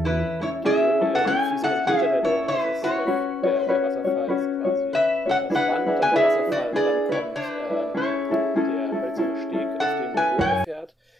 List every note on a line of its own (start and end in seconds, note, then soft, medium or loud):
0.00 0.21 E2 medium
0.00 0.42 C#4 soft
0.00 0.42 E4 soft
0.00 0.40 A4 soft
0.05 0.38 E4 medium
0.05 0.42 B4 medium
0.40 0.64 C#4 soft
0.40 0.48 E4 medium
0.40 0.64 E4 soft
0.40 0.64 A4 soft
0.40 0.49 C#5 medium
0.65 1.01 C#4 medium
0.65 1.01 E4 medium
0.65 1.01 G#4 medium
0.65 1.10 G#4 medium
0.65 1.15 E5 loud
1.01 1.25 C#4 medium
1.01 1.25 E4 medium
1.01 1.24 G#4 medium
1.01 1.25 A4 medium
1.15 1.25 A4 medium
1.15 1.26 F#5 medium
1.25 1.62 C#4 medium
1.25 1.62 E4 medium
1.25 1.62 G#4 medium
1.25 1.61 A4 medium
1.25 1.60 C#5 medium
1.25 1.64 G#5 loud
1.62 1.86 C#4 soft
1.62 1.87 E4 soft
1.62 1.86 A4 soft
1.62 1.85 A4 medium
1.62 1.87 F#5 medium
1.87 2.23 C#4 medium
1.87 2.23 E4 medium
1.87 2.23 G#4 medium
1.87 2.21 G#4 medium
1.87 2.24 E5 medium
2.23 2.84 C#4 soft
2.23 2.83 E4 soft
2.23 2.46 E4 medium
2.23 2.82 A4 soft
2.23 2.48 C#5 medium
2.48 2.82 E4 medium
2.48 2.83 B4 medium
2.83 3.06 C#4 soft
2.83 3.07 E4 soft
2.83 4.01 F#4 medium
2.83 3.07 A4 soft
2.83 3.64 C#5 medium
3.07 3.43 C#4 medium
3.07 3.43 F#4 medium
3.07 3.43 B4 medium
3.07 3.42 C#5 medium
3.43 3.68 C#4 medium
3.43 3.68 F#4 medium
3.43 3.67 B4 medium
3.43 3.68 C#5 medium
3.64 4.01 B4 medium
3.68 4.05 C#4 medium
3.68 4.05 F#4 medium
3.68 4.05 B4 medium
3.68 4.03 C#5 medium
4.04 4.28 C#4 soft
4.04 4.29 F#4 soft
4.04 4.29 C#5 medium
4.28 4.66 C#4 medium
4.28 4.65 F#4 medium
4.28 4.65 B4 medium
4.28 4.63 C#5 medium
4.65 5.26 C#4 soft
4.65 5.25 F#4 soft
4.65 5.25 C#5 medium
4.93 5.26 B4 medium
4.93 5.30 E5 medium
5.26 5.50 C#4 soft
5.26 5.51 F#4 soft
5.26 5.36 A4 medium
5.26 5.50 C#5 soft
5.31 5.37 F#5 medium
5.50 5.86 D4 medium
5.50 5.85 E4 medium
5.50 5.86 G#4 medium
5.50 5.85 B4 medium
5.55 5.98 B4 medium
5.55 6.02 F#5 loud
5.86 6.11 D4 medium
5.86 6.11 E4 medium
5.86 6.10 G#4 medium
5.86 6.11 B4 medium
6.02 6.12 B4 medium
6.02 6.13 G#5 loud
6.11 6.48 D4 medium
6.11 6.47 E4 medium
6.11 6.48 G#4 medium
6.11 6.46 B4 medium
6.16 6.48 G#4 medium
6.16 6.51 E5 medium
6.47 6.72 D4 soft
6.47 6.73 E4 soft
6.47 6.72 B4 medium
6.52 6.58 F#4 medium
6.52 6.58 D5 medium
6.73 7.10 D4 medium
6.73 7.09 E4 medium
6.73 7.09 G#4 medium
6.73 7.08 G#4 medium
6.73 7.08 B4 medium
6.73 7.11 D5 medium
7.09 7.71 D4 soft
7.09 7.70 E4 soft
7.09 7.18 E4 medium
7.09 7.69 B4 soft
7.09 7.18 C#5 medium
7.36 7.92 D4 medium
7.36 7.97 B4 medium
7.70 7.94 D4 soft
7.70 7.94 E4 soft
7.70 7.94 B4 soft
7.94 8.31 C#4 medium
7.94 8.30 E4 medium
7.94 8.53 E4 medium
7.94 8.31 G#4 medium
7.94 8.30 A4 medium
7.94 8.53 C#5 medium
8.31 8.55 C#4 medium
8.31 8.55 E4 medium
8.31 8.54 G#4 medium
8.31 8.55 A4 medium
8.56 8.92 C#4 medium
8.56 8.93 E4 medium
8.56 8.92 G#4 medium
8.56 8.91 A4 medium
8.92 9.17 C#4 soft
8.92 9.17 E4 soft
8.92 9.16 A4 medium
9.17 9.54 C#4 medium
9.17 9.53 E4 medium
9.17 9.53 G#4 medium
9.17 9.52 A4 medium
9.53 10.16 C#4 soft
9.53 10.15 E4 soft
9.53 10.13 A4 medium
9.80 10.13 A4 medium
9.80 10.13 F#5 medium
10.14 10.38 C#4 soft
10.14 10.37 E4 soft
10.14 10.38 A4 medium
10.14 10.38 B4 medium
10.14 10.40 G#5 medium
10.38 10.64 F#2 medium
10.38 10.64 E4 medium
10.38 10.64 F#4 medium
10.38 10.64 A#4 medium
10.38 10.64 C#5 medium
10.38 10.64 G#5 loud